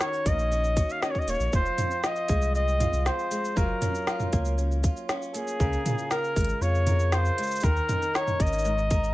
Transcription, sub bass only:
0.25 0.82 A#1 medium
1.27 1.35 D#1 medium
1.39 1.48 A#1 medium
1.53 1.70 F1 loud
2.29 2.86 C2 medium
2.92 3.09 C2 loud
3.57 3.73 F#1 loud
4.33 4.89 C#2 medium
5.60 5.76 C#2 medium
6.36 6.53 G#1 medium
6.61 7.30 F2 medium
7.63 7.80 D#2 loud
8.40 8.90 G#1 medium
8.91 9.13 G#1 medium

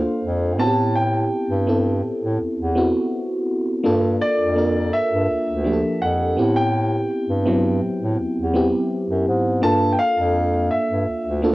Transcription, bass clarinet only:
0.23 0.61 F2 medium
0.60 1.28 A2 medium
1.50 2.00 G2 medium
2.04 2.11 A2 soft
2.23 2.39 A2 medium
2.41 2.48 E2 soft
2.58 2.91 E2 medium
3.85 4.17 G2 loud
4.39 4.89 F2 medium
4.94 5.01 G2 soft
5.12 5.28 G2 medium
5.30 5.37 D2 soft
5.48 5.80 D2 medium
6.02 6.34 F2 medium
6.38 7.06 A2 medium
7.28 7.78 G2 medium
7.83 7.90 A2 soft
8.01 8.17 A2 medium
8.19 8.26 E2 soft
8.37 8.69 E2 medium
9.09 9.25 F#2 medium
9.28 9.60 G#2 medium
9.63 9.96 G2 loud
10.18 10.68 F2 medium
10.72 10.79 G2 soft
10.90 11.06 G2 medium
11.08 11.15 D2 soft
11.26 11.54 D2 medium

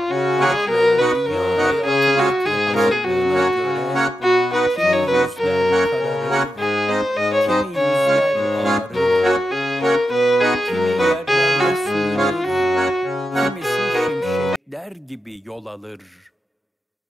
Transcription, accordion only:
0.10 0.54 C#3 medium
0.40 0.52 A#3 medium
0.40 0.53 C#4 soft
0.40 0.53 F#4 medium
0.68 1.12 B2 soft
1.00 1.12 B3 medium
1.00 1.12 D#4 medium
1.00 1.12 F#4 medium
1.28 1.72 F#2 medium
1.57 1.70 B3 medium
1.57 1.70 D#4 medium
1.57 1.70 F#4 medium
1.86 2.30 C#3 medium
2.16 2.29 G#3 medium
2.16 2.29 C#4 soft
2.16 2.29 F4 medium
2.45 2.89 G#2 medium
2.75 2.88 G#3 medium
2.75 2.88 C#4 soft
2.75 2.88 F4 medium
3.05 3.49 F#2 medium
3.34 3.47 A#3 medium
3.34 3.48 C#4 soft
3.34 3.48 F#4 medium
3.63 4.08 C#3 medium
3.94 4.07 A#3 medium
3.94 4.07 C#4 medium
3.94 4.07 F#4 medium
4.20 4.66 B2 medium
4.53 4.66 B3 medium
4.53 4.66 D#4 medium
4.53 4.66 F#4 medium
4.81 5.26 F#2 medium
5.12 5.25 B3 medium
5.12 5.25 D#4 soft
5.12 5.25 F#4 medium
5.40 5.85 F#2 medium
5.72 5.84 A#3 medium
5.72 5.84 C#4 soft
5.72 5.84 F#4 medium
5.99 6.43 C#3 medium
6.30 6.43 A#3 medium
6.30 6.43 C#4 medium
6.30 6.43 F#4 medium
6.57 7.02 G#2 medium
6.88 7.01 G#3 soft
6.88 7.01 C4 medium
6.88 7.01 D#4 medium
7.16 7.60 G#2 medium
7.48 7.60 G#3 soft
7.48 7.60 C4 soft
7.48 7.60 D#4 medium
7.75 8.19 C#3 medium
8.06 8.18 G#3 soft
8.06 8.19 C#4 medium
8.06 8.19 F4 medium
8.34 8.78 G#2 medium
8.64 8.77 G#3 medium
8.64 8.77 C#4 medium
8.64 8.77 F4 medium
8.92 9.37 F#2 medium
9.23 9.36 A#3 medium
9.23 9.36 C#4 soft
9.23 9.36 F#4 medium
9.52 9.96 C#3 soft
9.82 9.95 A#3 soft
9.82 9.95 C#4 medium
9.82 9.95 F#4 medium
10.10 10.54 B2 medium
10.42 10.54 B3 medium
10.42 10.54 D#4 medium
10.42 10.54 F#4 medium
10.70 11.13 F#2 medium
11.00 11.12 B3 medium
11.00 11.12 D#4 soft
11.00 11.12 F#4 medium
11.28 11.71 C#3 medium
11.57 11.70 G#3 medium
11.57 11.70 C#4 soft
11.57 11.71 F4 medium
11.86 12.30 G#2 medium
12.17 12.29 G#3 medium
12.17 12.29 C#4 soft
12.17 12.30 F4 medium
12.45 12.89 F#2 soft
12.75 12.88 A#3 medium
12.75 12.88 C#4 soft
12.75 12.88 F#4 medium
13.04 13.48 C#3 medium
13.35 13.48 A#3 medium
13.35 13.47 C#4 medium
13.35 13.48 F#4 medium
13.63 14.08 B2 medium
13.94 14.07 B3 medium
13.94 14.07 D#4 medium
13.94 14.07 F#4 medium
14.22 14.56 F#2 medium

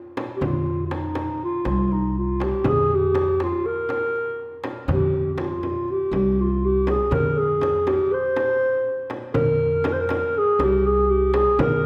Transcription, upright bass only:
0.41 1.27 F2 medium
1.65 2.51 C2 medium
2.65 3.51 F2 medium
4.88 5.74 F2 medium
6.11 6.98 C2 medium
7.11 7.97 F2 medium
9.35 10.21 F2 medium
10.59 11.45 C2 medium
11.59 11.86 F2 medium

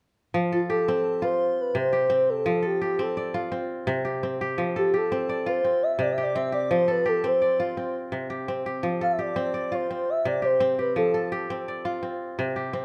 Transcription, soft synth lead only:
0.53 0.61 F4 medium
0.69 1.25 A4 medium
1.24 1.62 C5 loud
1.61 1.79 B4 loud
1.77 2.31 C5 loud
2.30 2.64 A4 loud
2.67 2.82 G4 medium
2.83 3.03 G4 medium
3.01 3.40 A4 medium
4.78 4.98 G4 medium
4.96 5.50 A4 loud
5.49 5.84 C5 loud
5.83 6.03 E5 loud
6.02 6.13 D5 medium
6.12 6.24 E5 medium
6.23 6.36 D5 loud
6.35 6.53 E5 medium
6.54 6.70 D5 medium
6.71 6.93 C5 loud
6.91 7.10 B4 medium
7.08 7.28 A4 medium
7.26 7.96 C5 medium
9.02 9.14 F5 loud
9.12 9.22 E5 medium
9.20 9.76 D5 loud
9.75 10.11 C5 medium
10.10 10.26 E5 medium
10.28 10.46 D5 medium
10.45 10.82 C5 medium
10.81 10.97 B4 medium
10.98 11.34 A4 medium

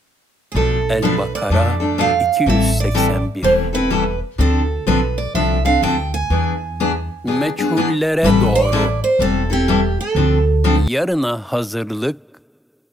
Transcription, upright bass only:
0.54 1.32 B1 medium
1.50 2.27 F2 medium
2.46 3.24 A1 medium
3.43 4.20 E1 medium
4.39 4.77 D2 medium
4.87 5.28 B1 medium
5.34 5.76 C2 medium
5.82 6.24 D2 medium
6.30 7.08 E2 medium
8.23 9.00 A1 medium
9.19 9.96 E1 medium
10.15 10.88 D2 medium

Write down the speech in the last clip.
El-Bakara 281 Meçhullere doğru Yarına hazırlık